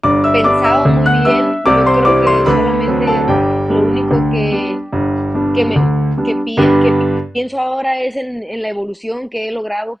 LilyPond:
<<
  \new Staff \with { instrumentName = "Grand piano" } { \time 2/4 \key g \major \tempo 4 = 74 <d'' d'''>16 <e'' e'''>16 <d'' d'''>16 <e'' e'''>8 <fis'' fis'''>16 <e'' e'''>8 | <d'' d'''>16 <c'' c'''>16 <d'' d'''>16 <c'' c'''>16 <b' b''>8. <a' a''>16 | <g' d'' g''>2~ | <g' d'' g''>4. r8 |
<g, d b d' g' b'>8 r4. | }
  \new Staff \with { instrumentName = "Grand piano" } { \clef bass \time 2/4 \key g \major <g,, g,>8 <g b d'>8 <d, d>8 <g b d'>8 | <c, c>8 <g c' e'>8 <d, d>8 <fis c' d'>8 | <g,, g,>8 <g b d'>8 <d, d>8 <g b d'>8 | <g,, g,>8 <g b d'>8 <d, d>8 <g b d'>8 |
r2 | }
>>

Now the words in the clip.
pensado muy bien. Yo creo que solamente lo único que, que, me, que, pienso ahora es en, la evolución que he logrado.